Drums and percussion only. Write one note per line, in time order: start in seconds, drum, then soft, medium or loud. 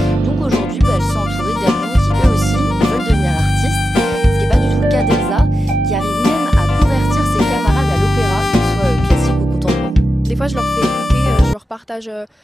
0.52 snare medium
0.52 closed hi-hat medium
0.81 kick medium
1.09 closed hi-hat medium
1.67 snare loud
1.67 closed hi-hat medium
1.95 kick medium
2.24 kick medium
2.24 closed hi-hat medium
2.81 snare loud
2.81 closed hi-hat medium
3.10 kick medium
3.38 closed hi-hat medium
3.95 snare loud
3.95 closed hi-hat medium
4.24 kick medium
4.53 kick medium
4.53 closed hi-hat medium
4.99 snare soft
5.10 snare medium
5.10 closed hi-hat medium
5.39 kick medium
5.67 closed hi-hat medium
6.24 snare loud
6.24 closed hi-hat medium
6.53 kick medium
6.81 kick medium
6.81 closed hi-hat medium
6.99 snare soft
7.39 snare medium
7.39 closed hi-hat medium
7.67 kick medium
7.96 closed hi-hat medium
8.53 snare loud
8.53 closed hi-hat medium
8.84 snare soft
8.98 floor tom medium
9.10 kick medium
9.10 closed hi-hat soft
9.68 snare medium
9.68 closed hi-hat medium
9.96 kick medium
10.25 closed hi-hat medium
10.82 snare loud
10.82 closed hi-hat medium
11.10 kick medium
11.39 kick loud
11.39 closed hi-hat medium